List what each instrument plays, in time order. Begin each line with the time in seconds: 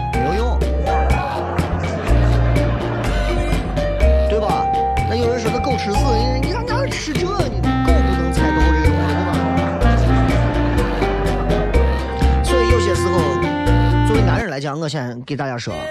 Already playing: upright bass B1, steel-string acoustic guitar G3 B3 F4, cuban tres G#5
0.13 upright bass C2, steel-string acoustic guitar C3 D#3 A#3 C4 G4, cuban tres G5, high bongo, high conga, long guiro, claves, maracas
0.38 cuban tres A#4, high conga, maracas
0.61 steel-string acoustic guitar D#3 A#3 C4 G4, cuban tres D5, high bongo, high conga, short guiro, maracas
0.86 upright bass C2, steel-string acoustic guitar D#3 A#3 C4 G4, cuban tres G5, high conga, short guiro, maracas
1.10 upright bass F2, cuban tres G#5, muted steel-string acoustic guitar stroke, high bongo, high conga, low conga, long guiro, claves, maracas
1.35 steel-string acoustic guitar D#3 G#3 C4 F4, high conga, maracas
1.58 steel-string acoustic guitar D#3 G#3 C4 F4, high bongo, low bongo, high conga, short guiro, maracas
1.71 upright bass F2
1.83 high conga, short guiro, claves, maracas
2.07 upright bass A#1, steel-string acoustic guitar F3 G#3 D4 F4, high bongo, high conga, long guiro, maracas
2.32 cuban tres C5, high bongo, high conga, maracas
2.56 steel-string acoustic guitar F3 G#3 D4 F4, cuban tres D5, high bongo, high conga, short guiro, claves, maracas
2.80 upright bass A#1, steel-string acoustic guitar G#3 D4 F4, high bongo, short guiro, maracas
3.04 upright bass G1, cuban tres F5, muted steel-string acoustic guitar stroke, high bongo, high conga, long guiro, maracas
3.28 steel-string acoustic guitar B3 F4, high conga, claves, maracas
3.52 steel-string acoustic guitar G3 B3 F4, high bongo, low bongo, high conga, short guiro, maracas
3.65 upright bass G1
3.76 cuban tres D5, high bongo, high conga, short guiro, maracas
4.00 upright bass C2, steel-string acoustic guitar C3 D#3 A#3 C4 G4, cuban tres D#5, high bongo, high conga, long guiro, claves, maracas
4.26 high conga, maracas
4.49 steel-string acoustic guitar D#3 A#3 C4 G4, cuban tres G5, high bongo, high conga, short guiro, maracas
4.73 upright bass C2, steel-string acoustic guitar D#3 A#3 C4 G4, high conga, short guiro, maracas
4.97 upright bass F2, muted steel-string acoustic guitar stroke, high bongo, high conga, low conga, long guiro, claves, maracas
5.22 steel-string acoustic guitar D#3 G#3 C4 F4, cuban tres F5, high conga, low conga, maracas
5.45 steel-string acoustic guitar D#3 G#3 C4 F4, cuban tres G5, high bongo, low bongo, high conga, short guiro, maracas
5.58 upright bass F2
5.70 high conga, short guiro, claves, maracas
5.94 upright bass A#1, steel-string acoustic guitar F3 G#3 D4 F4, cuban tres G#5, high bongo, high conga, long guiro, maracas
6.19 high bongo, high conga, maracas
6.43 steel-string acoustic guitar F3 G#3 D4 F4, high bongo, high conga, short guiro, claves, maracas
6.67 upright bass A#1, steel-string acoustic guitar G#3 D4 F4, high bongo, short guiro, maracas
6.91 upright bass G1, muted steel-string acoustic guitar stroke, high bongo, high conga, long guiro, maracas
7.15 steel-string acoustic guitar B3 F4, high bongo, high conga, claves, maracas
7.39 steel-string acoustic guitar G3 B3 F4, low conga, short guiro, maracas
7.52 upright bass B1
7.63 clarinet C4, low bongo, low conga, short guiro, maracas
7.88 upright bass C2, steel-string acoustic guitar C3 D#3 A#3 C4 G4, cowbell, long guiro, claves, maracas
8.12 steel-string acoustic guitar A#3 C4 G4, cuban tres C4, high conga, maracas
8.36 upright bass C2, steel-string acoustic guitar C3 D#3 A#3 C4 G4, clarinet D#4, cowbell, high conga, short guiro, maracas
8.60 upright bass C2, steel-string acoustic guitar A#3 C4 G4, cuban tres F4, cowbell, high conga, short guiro, maracas
8.84 upright bass F2, clarinet D4, muted steel-string acoustic guitar stroke, cowbell, high conga, low conga, long guiro, claves, maracas
9.09 cuban tres C4, cowbell, high conga, maracas
9.32 steel-string acoustic guitar C3 D#3 G#3 C4 F4, clarinet C4, cowbell, high conga, short guiro, maracas
9.56 steel-string acoustic guitar G#3 C4 F4, cuban tres D4, high conga, short guiro, claves, maracas
9.80 upright bass A#1, steel-string acoustic guitar F3 G#3 D4 F4, cuban tres A#3, cowbell, high conga, long guiro, maracas
9.84 clarinet A#3
10.05 steel-string acoustic guitar G#3 D4 F4, clarinet C4, high conga, maracas
10.28 upright bass A#1, steel-string acoustic guitar F3 G#3 D4 F4, cuban tres D4, clarinet D4, cowbell, high conga, short guiro, claves, maracas
10.52 upright bass A#1, steel-string acoustic guitar G#3 D4 F4, short guiro, maracas
10.77 upright bass G1, cuban tres F4, nylon-string guitar F4, muted steel-string acoustic guitar stroke, cowbell, high conga, long guiro, maracas
11.01 nylon-string guitar G4, cuban tres B4, high conga, claves, maracas
11.25 steel-string acoustic guitar G3 B3 F4, cowbell, high conga, short guiro, maracas
11.49 steel-string acoustic guitar B3 F4, cuban tres D#4, nylon-string guitar G#4, cowbell, high conga, short guiro, maracas
11.73 upright bass C2, steel-string acoustic guitar C3 D#3 A#3 C4 G4, nylon-string guitar A#4, cowbell, high conga, long guiro, claves, maracas
11.98 steel-string acoustic guitar A#3 C4 G4, cuban tres C4, high conga, maracas
12.22 upright bass C2, steel-string acoustic guitar C3 D#3 A#3 C4 G4, cowbell, high conga, short guiro, maracas
12.46 upright bass C2, steel-string acoustic guitar A#3 C4 G4, cuban tres F4, clarinet F4, cowbell, high conga, short guiro, maracas
12.69 upright bass F2, muted steel-string acoustic guitar stroke, cowbell, high conga, low conga, long guiro, claves, maracas
12.93 cuban tres C4, clarinet F4, cowbell, high conga, low conga, maracas
13.18 steel-string acoustic guitar C3 D#3 G#3 C4 F4, cowbell, high conga, short guiro, maracas
13.42 steel-string acoustic guitar G#3 C4 F4, cuban tres D4, clarinet D4, high conga, short guiro, claves, maracas
13.66 upright bass A#1, steel-string acoustic guitar F3 G#3 D4 F4, cuban tres A#3, cowbell, high conga, long guiro, maracas
13.90 steel-string acoustic guitar G#3 D4 F4, clarinet D4, high conga, maracas
14.14 upright bass A#1, steel-string acoustic guitar F3 G#3 D4 F4, clarinet C4, cuban tres D4, cowbell, high conga, short guiro, claves, maracas
14.37 upright bass A#1, steel-string acoustic guitar D4 F4, maracas